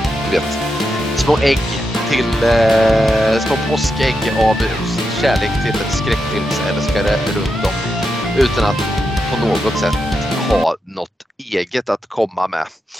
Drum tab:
CC |--------|x-------|--------|--------|
HH |oooooo--|--o-o-o-|o-o-o-o-|o-o-o-o-|
SD |----o-o-|--o---o-|--o---o-|--o---o-|
FT |-------o|--------|--------|--------|
BD |o-----o-|o---oo-o|o---oo-o|o---oo-o|

CC |--------|x-------|--------|
HH |o-o-o-o-|--o-o-o-|o-o-o-o-|
SD |--o---o-|--o---o-|--o---o-|
FT |--------|--------|--------|
BD |o---oo-o|o---oo-o|o---oo-o|